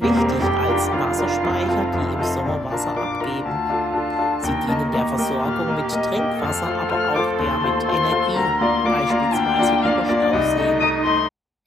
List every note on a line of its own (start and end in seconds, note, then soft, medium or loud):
0.00 0.45 E1 medium
0.00 0.45 E2 medium
0.00 0.30 A#3 medium
0.00 0.16 C4 medium
0.00 0.17 G4 medium
0.00 0.17 A#4 medium
0.00 0.29 A#4 medium
0.16 0.39 C4 soft
0.16 0.40 G4 soft
0.16 0.40 A#4 soft
0.28 0.43 C4 medium
0.28 0.41 C5 medium
0.41 0.67 F1 soft
0.41 0.67 F2 medium
0.41 0.95 G4 medium
0.41 0.94 G5 medium
0.68 0.91 D4 soft
0.68 0.91 F4 soft
0.68 0.91 A#4 soft
0.92 1.18 F1 soft
0.92 1.18 F2 soft
0.92 2.20 F4 medium
0.92 2.20 F5 medium
1.18 1.41 D4 soft
1.18 1.42 F4 soft
1.18 1.42 A#4 soft
1.44 1.69 F1 soft
1.44 1.69 F2 medium
1.68 1.92 C4 soft
1.68 1.92 F4 soft
1.68 1.92 A4 soft
1.93 2.19 F1 soft
1.93 2.19 F2 soft
2.19 2.42 C4 soft
2.19 2.43 F4 soft
2.19 2.43 A4 soft
2.19 2.29 D#5 medium
2.45 2.70 A#1 soft
2.45 2.72 D5 medium
2.71 2.94 D4 soft
2.71 2.94 F4 soft
2.71 2.94 A#4 soft
2.71 2.98 A5 medium
2.96 3.18 D4 soft
2.96 3.19 F4 soft
2.96 3.19 A#4 soft
2.96 3.22 D6 medium
3.20 3.43 D4 soft
3.20 3.43 F4 soft
3.20 3.43 A#4 soft
3.20 3.44 A#5 medium
3.44 3.69 D2 soft
3.44 4.40 F4 medium
3.44 3.93 A5 medium
3.69 3.92 D4 soft
3.69 3.92 F4 soft
3.69 3.92 A4 soft
3.93 4.16 D4 soft
3.93 4.17 F4 soft
3.93 4.17 A4 soft
3.93 4.46 A5 medium
4.18 4.41 D4 soft
4.18 4.42 F4 soft
4.18 4.42 A4 soft
4.43 4.68 D#2 medium
4.43 4.93 A#4 medium
4.43 4.67 G5 medium
4.68 4.91 A#3 soft
4.68 4.91 A#4 soft
4.68 4.91 D#5 soft
4.68 4.76 A5 medium
4.93 5.16 A#3 soft
4.93 6.38 G4 medium
4.93 5.16 A#4 soft
4.93 5.16 D#5 soft
4.93 5.01 A#5 medium
5.18 5.41 A#3 soft
5.18 5.41 A#4 soft
5.18 5.41 D#5 soft
5.18 5.43 G5 medium
5.44 5.67 A#2 soft
5.44 5.92 F5 medium
5.68 5.90 A#3 soft
5.68 5.90 A#4 soft
5.68 5.90 D#5 soft
5.93 6.15 A#3 soft
5.93 6.15 A#4 soft
5.93 6.18 D#5 medium
5.93 6.15 D#5 soft
6.16 6.39 A#3 soft
6.16 6.39 A#4 soft
6.16 6.39 D#5 soft
6.16 6.41 G5 medium
6.41 6.65 F2 medium
6.41 8.33 A4 medium
6.41 6.91 F5 medium
6.66 6.88 A3 soft
6.66 6.88 F4 soft
6.66 6.88 C5 soft
6.90 7.12 A3 soft
6.90 7.13 F4 soft
6.90 7.13 C5 soft
6.90 7.14 F6 medium
7.15 7.37 A3 soft
7.15 7.37 F4 soft
7.15 7.37 C5 soft
7.15 7.23 D6 medium
7.39 7.63 D#2 medium
7.39 7.86 C6 medium
7.63 7.85 A3 soft
7.63 7.86 F4 soft
7.63 7.86 C5 soft
7.87 8.10 A3 soft
7.87 8.10 F4 soft
7.87 8.10 C5 soft
7.87 8.35 C6 medium
8.11 8.34 A3 soft
8.11 8.34 F4 soft
8.11 8.35 C5 soft
8.36 8.60 D2 medium
8.36 8.84 A#4 medium
8.36 8.60 A#5 medium
8.61 8.83 A#3 soft
8.61 8.83 F4 soft
8.61 8.83 D5 medium
8.61 8.87 C6 medium
8.85 9.07 A#3 soft
8.85 9.07 F4 soft
8.85 9.35 F4 medium
8.85 9.07 D5 soft
8.85 9.11 D6 medium
9.10 9.32 A#3 soft
9.10 9.32 F4 soft
9.10 9.32 D5 soft
9.10 9.35 A#5 medium
9.33 9.58 D2 medium
9.33 10.31 D4 medium
9.33 9.84 G5 loud
9.59 9.81 A#3 soft
9.59 9.81 F4 medium
9.59 9.81 D5 medium
9.83 10.06 A#3 medium
9.83 10.06 F4 medium
9.83 10.06 D5 medium
9.83 10.07 F5 medium
10.08 10.30 A#3 soft
10.08 10.30 F4 soft
10.08 10.33 D5 medium
10.08 10.30 D5 medium
10.31 10.56 C2 medium
10.31 11.29 D#4 medium
10.31 10.79 D#5 loud
10.57 10.78 A3 medium
10.57 10.79 D#4 medium
10.57 10.79 D#5 medium
10.80 11.02 A3 soft
10.80 11.03 D#4 medium
10.80 11.03 D#5 medium
10.80 10.88 D#6 loud
11.04 11.26 A3 soft
11.04 11.27 D#4 soft
11.04 11.27 D#5 medium
11.04 11.29 C6 medium